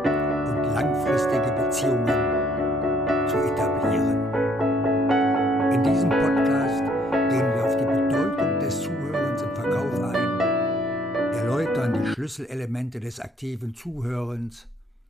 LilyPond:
<<
  \new Staff \with { instrumentName = "Upright piano" } { \time 4/4 \key d \major \tempo 4 = 119 << { r1 | r2. a''8 e''8 | r1 | r1 |
<d' d''>8 <e' e''>4. <d' d''>4 b'8. r16 | <d' d''>8 <e' e''>4. <d' d''>4 <b b'>8. r16 | } \\ { <d' fis' e''>8 <d' fis' e''>8 <d' fis' e''>8 <d' fis' fis''>8 <d' fis' cis''>8 <d' fis' e''>8 <d' fis' e''>8 <d' fis' e''>8 | <d' fis' e''>8 <d' fis' e''>8 <d' fis' e''>8 <d' fis' e''>8 <d' fis' e''>8 <d' fis' a'>8 <d' fis' e''>8 <cis' a'>8~ | <cis' a'>8 <cis' a' b'>8 <cis' a' e''>8 <cis' a' e''>8 <cis' a' fis''>8 <cis' a' fis''>8 <cis' a' cis''>8 <cis' a' e''>8 | <cis' a' b'>8 <cis' a' e''>8 <cis' a' g''>8 <cis' a' b'>8 <cis' a' e''>8 <cis' a' cis''>8 <cis' a' e''>8 <cis' a' e''>8 |
r1 | r1 | } >> }
  \new Staff \with { instrumentName = "Upright piano" } { \clef bass \time 4/4 \key d \major <d, d>1 | <d, d>2.~ <d, d>8 <a,, a,>8~ | <a,, a,>2.~ <a,, a,>8 <a,, a,>8~ | <a,, a,>2.~ <a,, a,>8 r8 |
r8 <g, d b>8 r2 <g, d b>8 <b, fis d'>8 | r2. r8 <a, e cis'>8 | }
>>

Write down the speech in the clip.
und langfristige Beziehungen zu etablieren. In diesem Podcast gehen wir auf die Bedeutung des Zuhörens im Verkauf ein erläutern die Schlüsselelemente des aktiven Zuhörens